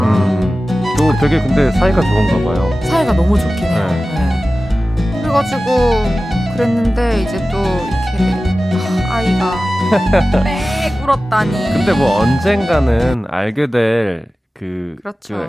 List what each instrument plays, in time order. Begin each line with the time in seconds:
Already playing: upright bass F#2, steel-string acoustic guitar F#2
0.03 fiddle D#5
0.14 steel-string acoustic guitar F#3 B3 D#4 F#4
0.28 steel-string acoustic guitar D#4 F#4
0.42 upright bass B1, steel-string acoustic guitar B2
0.68 steel-string acoustic guitar F#3 B3 C#4 F#4
0.81 steel-string acoustic guitar C#4 F#4, fiddle B5
0.94 upright bass A1, steel-string acoustic guitar A2, fiddle A5
1.10 fiddle G#5
1.22 upright bass G#1, steel-string acoustic guitar G#2, fiddle F#5
1.38 fiddle D#5
1.48 upright bass F#1, steel-string acoustic guitar F#2, fiddle E5
1.74 upright bass F#1, steel-string acoustic guitar E3 A#3 C#4 F#4, fiddle F#5
1.89 steel-string acoustic guitar C#4 F#4, fiddle G#5
2.02 upright bass G#1, steel-string acoustic guitar C#3, fiddle A#5
2.28 upright bass A#1, steel-string acoustic guitar E3 A#3 C#4 F#4, fiddle C#5
2.42 steel-string acoustic guitar C#4 F#4, fiddle A#4
2.55 upright bass B1, steel-string acoustic guitar B2, fiddle B4
2.71 fiddle D#5
2.81 upright bass B1, steel-string acoustic guitar D#3 A3 B3 F#4, fiddle F#5
2.95 steel-string acoustic guitar B3 F#4, fiddle E5
3.09 upright bass C#2, steel-string acoustic guitar F#2, fiddle D#5
3.35 upright bass D#2, steel-string acoustic guitar D#3 A3 B3 F#4, fiddle D#5
3.49 steel-string acoustic guitar B3 F#4, fiddle F#5
3.62 steel-string acoustic guitar E2, upright bass E2, fiddle E5
3.76 fiddle D#5
3.88 steel-string acoustic guitar E3 G#3 B3 E4, fiddle E5
4.03 steel-string acoustic guitar B3 E4, fiddle F#5
4.15 upright bass C#2, steel-string acoustic guitar F#2, fiddle G#5
4.31 fiddle F#5
4.43 upright bass B1, steel-string acoustic guitar G#2, fiddle E5
4.70 upright bass A1, steel-string acoustic guitar A2
4.97 steel-string acoustic guitar E3 A3 C#4 E4
5.12 steel-string acoustic guitar C#4 E4, fiddle D#5
5.24 upright bass E1, steel-string acoustic guitar G#2, fiddle E5
5.40 fiddle F#5
5.52 steel-string acoustic guitar F#2, fiddle G#5
5.67 fiddle A5
5.77 upright bass E1, steel-string acoustic guitar E2, fiddle G#5
5.91 fiddle F#5
6.04 steel-string acoustic guitar E3 G#3 B3 E4, fiddle E5
6.18 steel-string acoustic guitar B3 E4, fiddle G#5
6.31 upright bass B1, steel-string acoustic guitar F#2, fiddle F#5
6.46 fiddle E5
6.58 steel-string acoustic guitar G#2, fiddle E5
6.84 upright bass A1, steel-string acoustic guitar A2
7.11 steel-string acoustic guitar E3 A3 C#4 E4
7.25 steel-string acoustic guitar C#4 E4, fiddle D#5
7.37 upright bass E1, steel-string acoustic guitar E2, fiddle E5
7.52 fiddle F#5
7.64 steel-string acoustic guitar E3 A3 C#4 E4, fiddle G#5
7.79 steel-string acoustic guitar C#4 E4, fiddle A5
7.90 upright bass B1, steel-string acoustic guitar B2, fiddle G#5
8.06 fiddle F#5
8.18 steel-string acoustic guitar F#3 B3 D#4 F#4, fiddle F#5
8.32 steel-string acoustic guitar D#4 F#4, fiddle G#5
8.44 upright bass F#2, steel-string acoustic guitar F#2, fiddle F#5
8.59 fiddle D#5
8.71 steel-string acoustic guitar F#3 B3 D#4 F#4, fiddle F#5
8.86 steel-string acoustic guitar D#4 F#4, fiddle D#5
8.98 upright bass B1, steel-string acoustic guitar B2, fiddle F#5
9.25 steel-string acoustic guitar F#3 B3 D#4 F#4
9.40 steel-string acoustic guitar D#4 F#4, fiddle A5
9.52 upright bass F#2, steel-string acoustic guitar F#2, fiddle B5
9.79 steel-string acoustic guitar F#3 B3 D#4 F#4
9.93 steel-string acoustic guitar D#4 F#4, fiddle A5
10.06 upright bass F#1, steel-string acoustic guitar F#2, fiddle G#5
10.20 fiddle F#5
10.32 steel-string acoustic guitar F#3 A3 C#4 F#4, fiddle G#5
10.47 steel-string acoustic guitar C#4 F#4
10.59 upright bass C#2, steel-string acoustic guitar G#2, fiddle F#5
10.86 steel-string acoustic guitar A2
11.13 upright bass B1, steel-string acoustic guitar B2
11.40 steel-string acoustic guitar D#3 A3 B3 F#4
11.53 steel-string acoustic guitar B3 F#4, fiddle D#5
11.65 upright bass F#1, steel-string acoustic guitar G#2, fiddle E5
11.80 fiddle F#5
11.93 steel-string acoustic guitar F#2, fiddle G#5
12.07 fiddle A5
12.19 upright bass E2, steel-string acoustic guitar E2, fiddle G#5
12.46 steel-string acoustic guitar E3 G#3 B3 E4
12.60 steel-string acoustic guitar B3 E4, fiddle F#5
12.73 upright bass C#2, steel-string acoustic guitar B2, fiddle E5
13.00 upright bass B1, steel-string acoustic guitar E3 G#3 B3 E4